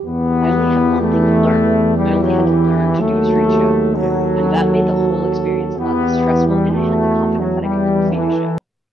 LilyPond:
<<
  \new Staff \with { instrumentName = "Flugelhorn" } { \time 3/4 \key e \minor \tempo 4 = 64 g'2 g'4 | a'4 a'2 | g'4. r8 g'8 a'8 | }
  \new Staff \with { instrumentName = "French horn section" } { \time 3/4 \key e \minor r4 e'2 | fis'8 g'8 a'4 fis'4 | e'4 fis'4 e'4 | }
  \new Staff \with { instrumentName = "Trombone section" } { \clef bass \time 3/4 \key e \minor b4 a4 g16 fis16 e8 | a4 fis4. r8 | b8. g16 a8. fis16 g8 e8 | }
  \new Staff \with { instrumentName = "Trombone" } { \clef bass \time 3/4 \key e \minor e2 e4 | fis4 fis2 | e4. r8 e4 | }
  \new Staff \with { instrumentName = "Tuba" } { \clef bass \time 3/4 \key e \minor e,2. | dis,2. | e,2~ e,8 r8 | }
>>